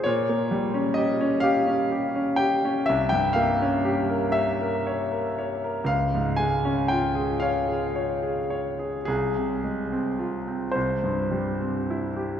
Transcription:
\new Staff \with { instrumentName = "Grand piano" } { \time 12/8 \key c \phrygian \tempo 4. = 39 << { des''4 ees''8 f''4 g''8 e''16 g''16 f''4 e''4. | f''8 aes''8 g''8 f''4. aes'4. c''4. | } \\ { bes,16 bes16 g16 des'16 g'16 des'16 g'16 des'16 g'16 des'16 g'16 des'16 c,16 g,16 bes16 des'16 g'16 bes'16 des''16 bes'16 des''16 bes'16 des''16 bes'16 | des,16 aes,16 aes16 des'16 f'16 aes'16 des''16 aes'16 des''16 aes'16 des''16 aes'16 c,16 c16 aes16 c'16 f'16 c'16 c,16 g,16 g16 c'16 e'16 g'16 | } >> }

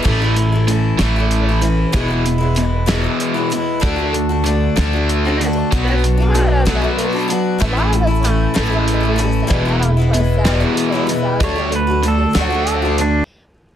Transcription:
<<
  \new Staff \with { instrumentName = "Pedal steel guitar" } { \time 6/8 \key a \major \tempo 4. = 63 r2. | r2. | r2. | r2. |
r2. | r2. | cis''8 b'8 a'8 fis'8 a'8 d'8 | }
  \new Staff \with { instrumentName = "Steel-string acoustic guitar" } { \time 6/8 \key a \major <a, e a cis' e'>16 <a cis' e'>8 <a cis' e'>16 <e a cis' e'>8 <a, e a cis' e'>16 <a cis' e'>8 <a cis' e'>16 <e a cis' e'>8 | <e, b, e gis b e'>16 <e gis b e'>8 <e gis b e'>16 <e gis b e'>8 <e, b, e gis b e'>16 <e gis b e'>8 <e gis b e'>16 <e gis b e'>8 | <d a d' fis'>16 <a d' fis'>8 <a d' fis'>16 <d a d' fis'>8 <d a d' fis'>16 <a d' fis'>8 <a d' fis'>16 <d a d' fis'>8 | <b, fis b d' fis'>16 <b d' fis'>8 <b d' fis'>16 <fis b d' fis'>8 <b, fis b d' fis'>16 <b d' fis'>8 <b d' fis'>16 <fis b d' fis'>8 |
<a, e a cis' e'>16 <a cis' e'>8 <a cis' e'>16 <e a cis' e'>8 <a, e a cis' e'>16 <a cis' e'>8 <a cis' e'>16 <e a cis' e'>8 | <e, b, e gis b e'>16 <e gis b e'>8 <e gis b e'>16 <e gis b e'>8 <e, b, e gis b e'>16 <e gis b e'>8 <e gis b e'>16 <e gis b e'>8 | <d a d' fis'>16 <a d' fis'>8 <a d' fis'>16 <d a d' fis'>8 <d a d' fis'>16 <a d' fis'>8 <a d' fis'>16 <d a d' fis'>8 | }
  \new Staff \with { instrumentName = "Overdriven electric guitar" } { \clef bass \time 6/8 \key a \major <a, e a>8 <a, e>8 <a, e>8 <a, e a>4 <a, e>8 | <e, b, e>8 <e, b,>8 <e, b,>8 <e, b, e>4 <e, b,>8 | <d a d'>8 <d a>8 <d a>8 <d a d'>4 <d a>8 | <b, fis b>8 <b, fis>8 <b, fis>8 <b, fis b>4 <b, fis>8 |
<a, e a>8 <a, e>8 <a, e>8 <a, e a>4 <a, e>8 | <e, b, e>8 <e, b,>8 <e, b,>8 <e, b, e>4 <e, b,>8 | <d a d'>8 <d a>8 <d a>8 <d a d'>4 <d a>8 | }
  \new Staff \with { instrumentName = "Upright bass" } { \clef bass \time 6/8 \key a \major a,,4. a,,4. | e,,2 r4 | d,4. d,4. | b,,2 r4 |
a,,4. a,,4. | e,,2 r4 | d,4. d,4. | }
  \new DrumStaff \with { instrumentName = "Drums" } \drummode { \time 6/8 <cymc bd>8 hh8 hh8 <hh sn>8 hh8 hh8 | <hh bd>8 hh8 hh8 <hh sn>8 hh8 hh8 | <hh bd>8 hh8 hh8 <hh sn>8 hh8 hh8 | <hh bd>8 hh8 hh8 <hh bd sn>8 hh8 hh8 |
<hh bd>8 hh8 hh8 <hh sn>8 hh8 hh8 | <hh bd>8 hh8 hh8 <hh sn>8 hh8 hh8 | <hh bd>8 hh8 hh8 <hh sn>8 hh8 hh8 | }
>>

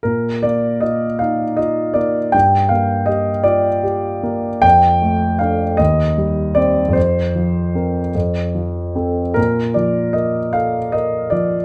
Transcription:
<<
  \new Staff \with { instrumentName = "Grand piano" } { \time 6/8 \key bes \major \tempo 4. = 51 bes'8 d''8 ees''8 f''8 ees''8 d''8 | g''8 f''8 ees''8 d''4. | g''4 f''8 ees''4 d''8 | c''4. r4. |
bes'8 d''8 ees''8 f''8 ees''8 d''8 | }
  \new Staff \with { instrumentName = "Grand piano" } { \time 6/8 \key bes \major bes,8 bes8 f'8 ees'8 f'8 bes8 | g,8 bes8 g'8 f'8 g'8 bes8 | f,8 a8 <d' a'>8 ees,8 g8 <c' c''>8 | f,8 f8 <c' bes'>8 f,8 f8 <c' a'>8 |
bes,8 f8 bes'8 a'8 bes'8 f8 | }
>>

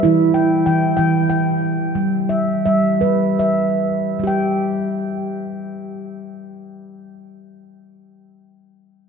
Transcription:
<<
  \new Staff \with { instrumentName = "Handpan" } { \time 6/8 \key e \minor \tempo 4. = 49 << { e''8 g''8 g''4 g''4~ | g''8 e''8 e''8 b'8 e''4~ | e''8 r2 r8 | r2. | } \\ { e'4 r8 g''4 r8 | g4 r2 | r2. | r2. | } >> }
  \new Staff \with { instrumentName = "Handpan" } { \clef bass \time 6/8 \key e \minor e4 e8 e4. | r4 g8 g4. | <g g' g''>2.~ | <g g' g''>2. | }
>>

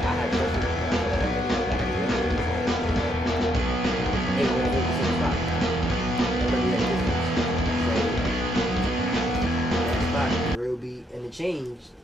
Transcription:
<<
  \new Staff \with { instrumentName = "Distorted electric guitar" } { \clef bass \time 4/4 \key e \major \tempo 4 = 204 r1 | r1 | r1 | <b, fis b>4 <b, fis b>4 <b, fis b>4 <b, fis b>4 |
<e, b, e>4 <e, b, e>4 <e, b, e>4 <e, b, e>4 | <b, fis b>4 <b, fis b>4 <b, fis b>4 <b, fis b>4 | <e, b, e>4 <e, b, e>4 <e, b, e>4 <e, b, e>4 | <b, fis b>4 <b, fis b>4 <b, fis b>4 <b, fis b>4 |
<e, b, e>4 <e, b, e>4 <e, b, e>4 <e, b, e>4 | }
  \new Staff \with { instrumentName = "Distorted electric guitar" } { \clef bass \time 4/4 \key e \major <e, b, e>4 <e, b, e>4 <e, b, e>4 <e, b, e>4 | <b, fis b>4 <b, fis b>4 <b, fis b>4 <b, fis b>4 | <e, b, e>4 <e, b, e>4 <e, b, e>4 <e, b, e>4 | <b, fis b>4 <b, fis b>4 <b, fis b>4 <b, fis b>4 |
<e, b, e>4 <e, b, e>4 <e, b, e>4 <e, b, e>4 | <b, fis b>4 <b, fis b>4 <b, fis b>4 <b, fis b>4 | <e, b, e>4 <e, b, e>4 <e, b, e>4 <e, b, e>4 | <b, fis b>4 <b, fis b>4 <b, fis b>4 <b, fis b>4 |
<e, b, e>4 <e, b, e>4 <e, b, e>4 <e, b, e>4 | }
  \new Staff \with { instrumentName = "Picked electric bass" } { \clef bass \time 4/4 \key e \major e,,4 e,,8 e,,8 e,,8 e,,8 e,,8 e,,8 | b,,4 b,,8 b,,8 b,,8 fis,8 b,,8 dis,8 | e,,4 e,,8 e,,8 e,,8 e,,8 e,,8 e,,8 | b,,4 b,,8 b,,8 b,,8 fis,8 b,,8 b,,8 |
e,,4 e,,8 e,,8 e,,8 e,,8 e,,8 e,,8 | b,,4 b,,8 b,,8 b,,8 fis,8 b,,8 b,,8 | e,,4 e,,8 e,,8 e,,8 e,,8 e,,8 ais,,8 | b,,4 b,,8 b,,8 b,,8 fis,8 b,,8 b,,8 |
e,,4 e,,8 e,,8 e,,8 e,,8 e,,8 a,,8 | }
  \new DrumStaff \with { instrumentName = "Drums" } \drummode { \time 4/4 <hho bd>4 <hho sn>8. bd16 <hho bd>4 <hho sn>8. bd16 | <hho bd>4 <hho sn>8. bd16 <hho bd>4 <hho sn>8. bd16 | <hho bd>4 <hho sn>8. bd16 <bd sn>4 sn8 sn8 | <hho bd>4 <hho sn>8. bd16 <hho bd>4 <hho sn>8. bd16 |
<hho bd>4 <hho sn>8. bd16 <hho bd>4 <hho sn>8. bd16 | <hho bd>4 <hho sn>8. bd16 <hho bd>4 <hho sn>8. bd16 | <hho bd>4 <hho sn>8. bd16 <hho bd>4 <hho sn>8. bd16 | <hho bd>4 <hho sn>8. bd16 <hho bd>4 <hho sn>8. bd16 |
<hho bd>4 <hho sn>8. bd16 <hho bd>4 <hho sn>8. bd16 | }
>>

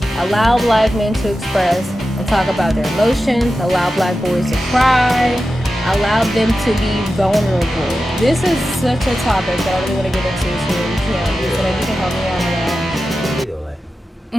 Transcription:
<<
  \new Staff \with { instrumentName = "Distorted electric guitar" } { \clef bass \time 4/4 \key e \minor \tempo 4 = 107 <c g c'>8 <c g>8 <c g c'>8 <c g>8 <c g>8 <c g c'>8 <c g>8 <c g>8 | <d a d'>8 <d a>8 <d a d'>8 <d a>8 <d a>8 <d a d'>8 <d a>8 <d a>8 | <e, b, e>8 <a, e a>8 <e, b, e>8 <e, b,>8 <ais, f ais>8 <d a d'>8 <a, e a>8 <g, d g>8~ | <g, d g>8 <e, b,>8 <e, b,>8 <e, b, e>4 <e, b,>8 <g, d g>8 <e, b,>8 |
<e, b, e>8 <a, e a>8 <e, b, e>8 <e, b,>8 <ais, f ais>8 <d a d'>8 <a, e a>8 <g, d g>8 | <b, fis b>4 <e, b, e>4 <ais, f ais>8 <e b e'>8 <d a d'>4 | }
  \new Staff \with { instrumentName = "Fingered electric bass" } { \clef bass \time 4/4 \key e \minor c,8 a,8 a,,8 c,8 c,8 c,8 g,8 c,8 | d,8 d,8 d,4 c8 d,8 a,8 d,8 | e,,8 a,,8 e,,8 e,,8 ais,,8 d,8 a,,8 g,,8~ | g,,8 e,,8 e,,8 e,,4 e,,8 g,,8 e,,8 |
e,,8 a,,8 e,,8 e,,8 ais,,8 d,8 a,,8 g,,8 | b,,4 e,,4 ais,,8 e,8 d,4 | }
  \new DrumStaff \with { instrumentName = "Drums" } \drummode { \time 4/4 <hho bd>8 hho16 bd16 <hho sn>8 <hho bd>8 <hho bd>8 hho16 sn16 <hho sn>8 hho8 | <hho bd>8 hho16 bd16 <hho sn>8 <hho bd>8 <hho bd>8 hho16 sn16 <hho sn>8 hho8 | <cymc bd>8 <bd cymr>8 <cymr sn>8 cymr8 <bd cymr>8 <bd cymr>8 <cymr sn>8 <bd cymr>8 | <bd cymr>8 cymr8 <cymr sn>8 <bd cymr>8 cymr8 cymr8 <cymr sn>8 cymr8 |
<cymc bd>16 sn16 <bd cymr>8 <cymr sn>8 cymr8 <bd cymr>8 <bd cymr>8 <cymr sn>8 <bd cymr>8 | <bd cymr>16 sn16 cymr8 <cymr sn>8 cymr8 sn8 sn8 sn16 sn16 sn16 sn16 | }
>>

